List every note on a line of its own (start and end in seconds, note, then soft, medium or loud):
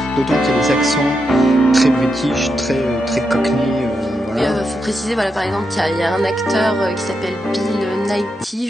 0.00 0.28 C2 medium
0.00 0.31 A4 medium
0.29 1.24 A3 medium
0.29 1.30 D4 loud
0.29 1.24 D4 medium
0.29 1.24 F#4 medium
0.29 0.80 C5 medium
0.78 1.29 A4 medium
1.28 2.27 A#1 medium
1.28 2.26 A#3 medium
1.28 2.31 C4 loud
1.28 2.27 D4 medium
1.28 2.27 G4 medium
1.28 1.79 A#4 medium
1.77 2.29 C5 medium
2.29 3.31 D2 medium
2.29 4.38 A#3 medium
2.29 4.88 D5 medium
3.34 4.34 A#3 soft
3.34 4.34 D4 soft
3.34 4.35 G4 medium
4.39 5.41 D2 medium
4.39 5.40 A3 soft
4.39 5.40 D4 soft
4.39 5.40 F#4 soft
5.44 6.42 G2 medium
5.44 6.47 A#4 medium
5.44 6.98 A#4 medium
6.46 7.40 A#3 soft
6.46 7.40 D4 soft
6.46 7.40 G4 soft
6.46 6.93 D5 medium
6.94 7.46 A4 medium
6.94 8.37 C5 medium
7.44 8.37 A#3 soft
7.44 8.37 D4 soft
7.44 7.69 G4 medium
7.44 8.38 G4 soft
7.68 7.94 A4 medium
7.92 8.44 A#4 medium
8.40 8.44 A#2 soft
8.40 8.44 A#4 medium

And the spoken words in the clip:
D'autant qu'il y a les accents très british, très euh, très cockney. voilà. Il faut préciser, voilà, par exemple, qu'il y, a un acteur qui s'appelle Bill Nighy,